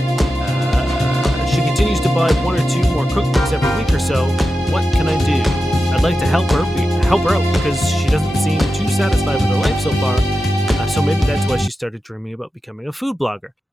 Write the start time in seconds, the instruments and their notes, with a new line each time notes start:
Already playing: fingered electric bass C3, french horn section D#3 A#3 C4 D4 F4, violin section F4 F5
0.08 closed hi-hat
0.19 fingered electric bass C2, kick, snare, clap, high conga
0.35 closed hi-hat
0.47 fingered electric bass C3, closed hi-hat, muted conga
0.62 closed hi-hat
0.73 fingered electric bass C2, kick, closed hi-hat, muted conga
0.87 snare, closed hi-hat
1.00 fingered electric bass C3, closed hi-hat, low conga
1.14 closed hi-hat
1.25 fingered electric bass C2, kick, snare, clap, high conga
1.41 closed hi-hat
1.52 fingered electric bass C3, open hi-hat, high conga
1.66 closed hi-hat
1.78 fingered electric bass C2, kick, closed hi-hat, muted conga
2.05 fingered electric bass C3, closed hi-hat, muted conga
2.18 closed hi-hat
2.30 fingered electric bass C2, kick, snare, clap, high conga
2.45 closed hi-hat
2.57 fingered electric bass C3, closed hi-hat, muted conga
2.72 closed hi-hat
2.82 fingered electric bass C2, kick, closed hi-hat, low conga
2.97 fingered electric bass C3, closed hi-hat
3.09 fingered electric bass C2, closed hi-hat
3.23 fingered electric bass C3, closed hi-hat
3.35 fingered electric bass C2, horn section G3 A#3 F4 A#4, violin section G4 G5, kick, snare, clap, high conga
3.50 closed hi-hat
3.62 fingered electric bass G1, horn section G3 A#3 F4 A#4, open hi-hat, high conga
3.77 closed hi-hat
3.87 fingered electric bass F1, french horn section F3 G#3 D#4 F4, violin section G#4 G#5, kick, closed hi-hat, muted conga
4.14 fingered electric bass F2, closed hi-hat, muted conga
4.29 closed hi-hat
4.40 fingered electric bass F1, kick, snare, clap, high conga
4.67 fingered electric bass F2, closed hi-hat, muted conga
4.82 closed hi-hat
4.93 fingered electric bass F1, kick, closed hi-hat
5.07 snare, closed hi-hat
5.20 fingered electric bass F2, closed hi-hat, low conga
5.35 closed hi-hat
5.46 fingered electric bass F1, kick, snare, clap, high conga
5.61 closed hi-hat
5.72 fingered electric bass F2, open hi-hat, high conga
5.87 closed hi-hat
5.98 fingered electric bass F1, kick, closed hi-hat, muted conga
6.24 fingered electric bass F2, closed hi-hat, muted conga
6.39 closed hi-hat
6.50 fingered electric bass F1, kick, snare, clap, high conga
6.65 closed hi-hat
6.77 fingered electric bass F2, closed hi-hat, muted conga
6.91 closed hi-hat
7.02 fingered electric bass F1, violin section F4 F5, kick, closed hi-hat, muted conga, low conga
7.17 closed hi-hat
7.28 fingered electric bass F2, closed hi-hat
7.44 closed hi-hat
7.55 fingered electric bass F1, kick, snare, clap, high conga
7.70 closed hi-hat
7.82 fingered electric bass F2, open hi-hat, high conga
7.97 closed hi-hat
8.07 fingered electric bass G1, french horn section G3 B3 D4, violin section G4 G5, kick, closed hi-hat, muted conga
8.23 closed hi-hat
8.34 fingered electric bass G2, closed hi-hat, muted conga
8.49 closed hi-hat
8.61 fingered electric bass G1, kick, snare, clap, high conga
8.87 fingered electric bass G2, closed hi-hat, muted conga
9.01 closed hi-hat
9.13 fingered electric bass G1, kick, closed hi-hat, muted conga
9.27 closed hi-hat
9.39 fingered electric bass G2, closed hi-hat, low conga
9.54 closed hi-hat
9.64 fingered electric bass G1, kick, snare, clap, high conga
9.79 closed hi-hat
9.91 fingered electric bass G2, open hi-hat, high conga
10.06 closed hi-hat
10.17 fingered electric bass G1, kick, closed hi-hat, muted conga
10.32 closed hi-hat
10.44 fingered electric bass G2, closed hi-hat, muted conga
10.58 closed hi-hat
10.69 fingered electric bass G1, kick, snare, clap, high conga
10.96 fingered electric bass G2, closed hi-hat, muted conga
11.11 closed hi-hat
11.22 fingered electric bass G1, kick, closed hi-hat, muted conga, low conga
11.36 fingered electric bass G2, snare, closed hi-hat
11.48 fingered electric bass G1, closed hi-hat
11.62 fingered electric bass G2, closed hi-hat